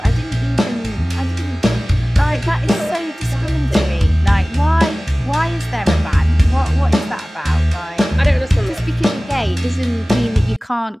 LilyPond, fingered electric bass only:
\new Staff \with { instrumentName = "Fingered electric bass" } { \clef bass \time 4/4 \key bes \minor \tempo 4 = 113 bes,,16 r16 bes,,8 r8 aes,,16 f,4~ f,16 bes,,16 r16 bes,,8~ | bes,,8 bes,,8 r4 bes,,8 c,8 des,8 ees,8 | ees,16 r16 ees,8 r8 des,16 bes,,4~ bes,,16 ees,16 r16 ees,8~ | ees,8 ees,8 r4 ees,8 r8. ees,8 r16 |
bes,,16 r16 bes,,8 r8 aes,,16 f,4~ f,16 bes,,16 r16 bes,,8 | }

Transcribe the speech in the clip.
I didn't even I didn't like that is so discriminatory. Like why why is there a ban? What what is that about? Like I don't understand just that. because you're gay, it doesn't mean that you can't